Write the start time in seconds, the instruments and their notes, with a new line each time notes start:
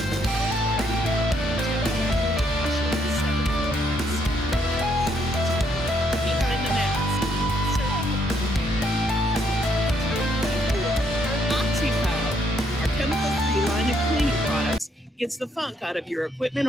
Already playing: picked electric bass G1, distorted electric guitar G2 D3 G3 B3 D4
0.00 lead electric guitar C5
0.12 snare
0.23 picked electric bass A1, distorted electric guitar A2 E3 A3 C4 E4, lead electric guitar G4 G5, kick, crash
0.52 picked electric bass A1, lead electric guitar A4 A5, crash
0.78 picked electric bass A1, lead electric guitar G4 G5, snare, crash
1.03 picked electric bass A1, lead electric guitar E4 E5, crash
1.31 picked electric bass E2, overdriven electric guitar A2 E3 A3, lead electric guitar D4 D5, kick, crash
1.57 picked electric bass A1, distorted electric guitar A2 E3 A3, lead electric guitar C4 C5, crash
1.82 picked electric bass G1, distorted electric guitar A2, lead electric guitar D4 D5, snare, crash
1.86 distorted electric guitar E3 A3
2.10 picked electric bass E2, distorted electric guitar A3 C4 E4, lead electric guitar E4 E5, kick, crash
2.14 distorted electric guitar A2 E3
2.37 picked electric bass D2, distorted electric guitar D3 A3 D4, lead electric guitar D4 D5, kick, crash
2.42 distorted electric guitar F4
2.64 picked electric bass D2, lead electric guitar D4 D5, crash
2.92 picked electric bass D2, snare, crash
3.18 picked electric bass D2, crash
3.46 picked electric bass D2, overdriven electric guitar D3 A3 D4, kick, crash
3.72 picked electric bass D2, distorted electric guitar D3 A3 D4, crash
3.98 picked electric bass D2, distorted electric guitar D3 A3 D4, snare, crash
4.25 picked electric bass D2, distorted electric guitar D3 A3 D4 F4, kick, crash
4.50 picked electric bass E1, distorted electric guitar E2 B2 E3 G#3 B3, lead electric guitar E5, kick, crash
4.54 distorted electric guitar E4, lead electric guitar E4
4.79 picked electric bass E1, lead electric guitar G#4 G#5, crash
5.06 picked electric bass E1, lead electric guitar G4 G5, snare, crash
5.34 picked electric bass E1, lead electric guitar E4 E5, crash
5.49 snare
5.59 picked electric bass B1, overdriven electric guitar E2 B2 E3, lead electric guitar D4 D5, kick, crash
5.86 picked electric bass E1, distorted electric guitar E2 B2 E3, lead electric guitar E4 E5, crash
6.13 picked electric bass D2, distorted electric guitar E2 B2 E3, lead electric guitar E4 E5, snare, crash
6.40 picked electric bass G1, distorted electric guitar G2 D3 G3 B3 D4, lead electric guitar G4 G5, kick, crash
6.66 picked electric bass G1, lead electric guitar G4, crash
6.71 lead electric guitar G5
6.94 picked electric bass G1, lead electric guitar B4 B5, crash
7.22 picked electric bass G1, snare, crash
7.48 picked electric bass G1, overdriven electric guitar G2 D3 G3, crash
7.75 picked electric bass G1, distorted electric guitar G2 D3 G3, kick, crash
8.01 picked electric bass G1, distorted electric guitar G2 D3 G3, crash
8.28 picked electric bass B1, distorted electric guitar G2 D3 G3 B3 D4, snare, crash
8.55 picked electric bass A1, distorted electric guitar A2 E3 A3 C4 E4, kick, crash
8.81 picked electric bass A1, lead electric guitar G4 G5, crash
9.08 picked electric bass A1, lead electric guitar A4 A5, crash
9.35 picked electric bass A1, lead electric guitar G4 G5, snare, crash
9.63 picked electric bass A1, overdriven electric guitar A2 E3 A3, lead electric guitar E4 E5, crash
9.88 picked electric bass E2, distorted electric guitar A2 E3 A3, lead electric guitar D4 D5, kick, crash
10.11 lead electric guitar A3 A4, distorted electric guitar A3
10.16 picked electric bass A1, distorted electric guitar A2 E3, lead electric guitar C4, crash
10.20 lead electric guitar C5
10.42 picked electric bass G1, distorted electric guitar A2 E3 A3 C4 E4, lead electric guitar D4 D5, snare, crash
10.68 picked electric bass A1, distorted electric guitar A2 E3 A3 C4, lead electric guitar E4, kick, crash
10.75 lead electric guitar E5
10.95 picked electric bass A1, lead electric guitar D4, kick, crash
11.00 lead electric guitar D5
11.24 picked electric bass A1, lead electric guitar D4 D5, crash
11.50 picked electric bass A1, snare, crash
11.77 picked electric bass A1, overdriven electric guitar A2 E3 A3, crash
11.91 snare
12.04 picked electric bass A1, distorted electric guitar A2 E3 A3, kick, crash
12.31 picked electric bass A1, distorted electric guitar A2 E3 A3, crash
12.58 picked electric bass C2, distorted electric guitar A2 E3 A3 C4 E4, snare, crash
12.84 picked electric bass D2, distorted electric guitar D3 A3 D4 F4, kick, crash
13.11 picked electric bass D2, lead electric guitar G4 G5, crash
13.36 picked electric bass D2, lead electric guitar A4 A5, crash
13.64 picked electric bass D2, lead electric guitar G4 G5, snare, crash
13.89 picked electric bass D2, overdriven electric guitar D4, lead electric guitar F4 F5, crash
13.95 overdriven electric guitar D3 A3
14.15 distorted electric guitar D3, lead electric guitar E4 E5
14.19 picked electric bass A2, distorted electric guitar A3 D4, kick, crash
14.45 picked electric bass D2, distorted electric guitar D3 A3 D4, lead electric guitar D4 D5, crash
14.70 picked electric bass C2, distorted electric guitar D3, lead electric guitar E4 E5, snare, crash
14.74 distorted electric guitar A3 D4